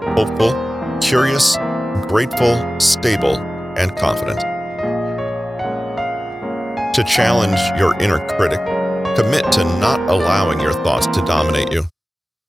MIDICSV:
0, 0, Header, 1, 2, 480
1, 0, Start_track
1, 0, Tempo, 773196
1, 37, Time_signature, 3, 2, 24, 8
1, 1478, Tempo, 816327
1, 2918, Tempo, 793651
1, 3878, Tempo, 767263
1, 7207, End_track
2, 0, Start_track
2, 0, Title_t, "Grand piano"
2, 0, Program_c, 0, 0
2, 0, Control_c, 0, 64, 127
2, 12, Note_on_c, 0, 70, 77
2, 38, Note_on_c, 0, 40, 65
2, 41, Note_on_c, 0, 67, 64
2, 42, Note_on_c, 0, 28, 60
2, 46, Control_c, 0, 64, 0
2, 150, Control_c, 0, 64, 127
2, 246, Note_on_c, 0, 72, 93
2, 267, Note_off_c, 0, 70, 0
2, 506, Note_on_c, 0, 58, 44
2, 507, Note_on_c, 0, 52, 45
2, 509, Note_on_c, 0, 60, 58
2, 726, Note_off_c, 0, 67, 0
2, 729, Note_on_c, 0, 74, 90
2, 750, Note_off_c, 0, 72, 0
2, 893, Note_off_c, 0, 52, 0
2, 893, Note_off_c, 0, 58, 0
2, 895, Note_off_c, 0, 60, 0
2, 955, Note_on_c, 0, 76, 85
2, 989, Note_off_c, 0, 74, 0
2, 994, Note_on_c, 0, 52, 53
2, 997, Note_on_c, 0, 58, 50
2, 999, Note_on_c, 0, 60, 59
2, 1383, Note_off_c, 0, 52, 0
2, 1385, Note_off_c, 0, 58, 0
2, 1386, Note_off_c, 0, 60, 0
2, 1436, Note_off_c, 0, 76, 0
2, 1446, Note_on_c, 0, 77, 86
2, 1454, Note_off_c, 0, 40, 0
2, 1456, Note_off_c, 0, 28, 0
2, 1475, Note_on_c, 0, 68, 66
2, 1485, Note_on_c, 0, 41, 63
2, 1486, Control_c, 0, 64, 0
2, 1487, Note_on_c, 0, 29, 58
2, 1594, Control_c, 0, 64, 127
2, 1910, Note_off_c, 0, 77, 0
2, 1918, Note_on_c, 0, 77, 74
2, 1953, Note_on_c, 0, 53, 45
2, 1953, Note_on_c, 0, 56, 39
2, 1958, Note_on_c, 0, 63, 51
2, 2163, Note_off_c, 0, 68, 0
2, 2337, Note_off_c, 0, 53, 0
2, 2338, Note_off_c, 0, 56, 0
2, 2341, Note_off_c, 0, 63, 0
2, 2411, Note_on_c, 0, 75, 82
2, 2431, Note_off_c, 0, 77, 0
2, 2438, Note_on_c, 0, 53, 44
2, 2442, Note_on_c, 0, 56, 43
2, 2445, Note_on_c, 0, 63, 49
2, 2649, Note_on_c, 0, 77, 85
2, 2673, Note_off_c, 0, 75, 0
2, 2825, Note_off_c, 0, 53, 0
2, 2828, Note_off_c, 0, 56, 0
2, 2829, Note_off_c, 0, 63, 0
2, 2892, Note_on_c, 0, 75, 77
2, 2898, Note_off_c, 0, 41, 0
2, 2899, Note_off_c, 0, 29, 0
2, 2913, Note_off_c, 0, 77, 0
2, 2917, Note_on_c, 0, 46, 51
2, 2919, Note_on_c, 0, 34, 51
2, 2919, Note_on_c, 0, 68, 58
2, 2925, Control_c, 0, 64, 0
2, 3034, Control_c, 0, 64, 127
2, 3132, Note_on_c, 0, 73, 72
2, 3159, Note_off_c, 0, 75, 0
2, 3379, Note_on_c, 0, 78, 75
2, 3397, Note_off_c, 0, 73, 0
2, 3405, Note_on_c, 0, 56, 46
2, 3405, Note_on_c, 0, 58, 38
2, 3409, Note_on_c, 0, 61, 42
2, 3611, Note_on_c, 0, 77, 82
2, 3619, Note_off_c, 0, 68, 0
2, 3637, Note_off_c, 0, 78, 0
2, 3784, Note_off_c, 0, 58, 0
2, 3785, Note_off_c, 0, 56, 0
2, 3787, Note_off_c, 0, 61, 0
2, 3879, Note_on_c, 0, 56, 45
2, 3882, Note_on_c, 0, 58, 46
2, 3883, Note_on_c, 0, 61, 56
2, 4099, Note_on_c, 0, 80, 85
2, 4122, Note_off_c, 0, 77, 0
2, 4271, Note_off_c, 0, 56, 0
2, 4272, Note_off_c, 0, 58, 0
2, 4273, Note_off_c, 0, 61, 0
2, 4340, Note_on_c, 0, 78, 93
2, 4343, Note_off_c, 0, 46, 0
2, 4344, Note_off_c, 0, 34, 0
2, 4363, Note_on_c, 0, 73, 68
2, 4364, Note_off_c, 0, 80, 0
2, 4368, Note_on_c, 0, 30, 60
2, 4371, Note_on_c, 0, 42, 58
2, 4376, Control_c, 0, 64, 0
2, 4488, Control_c, 0, 64, 127
2, 4573, Note_on_c, 0, 77, 101
2, 4603, Note_off_c, 0, 78, 0
2, 4845, Note_on_c, 0, 54, 50
2, 4850, Note_on_c, 0, 56, 44
2, 4851, Note_on_c, 0, 61, 53
2, 5047, Note_off_c, 0, 73, 0
2, 5050, Note_on_c, 0, 75, 87
2, 5071, Note_off_c, 0, 77, 0
2, 5217, Note_off_c, 0, 54, 0
2, 5220, Note_off_c, 0, 56, 0
2, 5221, Note_off_c, 0, 61, 0
2, 5283, Note_on_c, 0, 70, 85
2, 5304, Note_off_c, 0, 75, 0
2, 5306, Note_on_c, 0, 56, 50
2, 5308, Note_on_c, 0, 54, 51
2, 5310, Note_on_c, 0, 61, 60
2, 5526, Note_on_c, 0, 73, 99
2, 5541, Note_off_c, 0, 70, 0
2, 5688, Note_off_c, 0, 56, 0
2, 5689, Note_off_c, 0, 54, 0
2, 5690, Note_off_c, 0, 61, 0
2, 5760, Note_off_c, 0, 30, 0
2, 5761, Note_off_c, 0, 42, 0
2, 5765, Note_on_c, 0, 72, 94
2, 5783, Note_off_c, 0, 73, 0
2, 5786, Note_on_c, 0, 40, 70
2, 5786, Note_on_c, 0, 67, 70
2, 5790, Note_on_c, 0, 28, 66
2, 5794, Control_c, 0, 64, 0
2, 5910, Control_c, 0, 64, 127
2, 6008, Note_on_c, 0, 70, 90
2, 6023, Note_off_c, 0, 72, 0
2, 6245, Note_on_c, 0, 74, 94
2, 6264, Note_off_c, 0, 70, 0
2, 6271, Note_on_c, 0, 52, 55
2, 6273, Note_on_c, 0, 58, 49
2, 6273, Note_on_c, 0, 60, 60
2, 6482, Note_off_c, 0, 67, 0
2, 6489, Note_on_c, 0, 72, 92
2, 6504, Note_off_c, 0, 74, 0
2, 6656, Note_off_c, 0, 52, 0
2, 6658, Note_off_c, 0, 58, 0
2, 6658, Note_off_c, 0, 60, 0
2, 6728, Note_on_c, 0, 70, 84
2, 6749, Note_off_c, 0, 72, 0
2, 6750, Note_on_c, 0, 58, 53
2, 6751, Note_on_c, 0, 52, 60
2, 6754, Note_on_c, 0, 60, 65
2, 6981, Note_on_c, 0, 72, 98
2, 6992, Note_off_c, 0, 70, 0
2, 7144, Note_off_c, 0, 58, 0
2, 7145, Note_off_c, 0, 52, 0
2, 7147, Note_off_c, 0, 60, 0
2, 7207, Note_off_c, 0, 28, 0
2, 7207, Note_off_c, 0, 40, 0
2, 7207, Note_off_c, 0, 72, 0
2, 7207, End_track
0, 0, End_of_file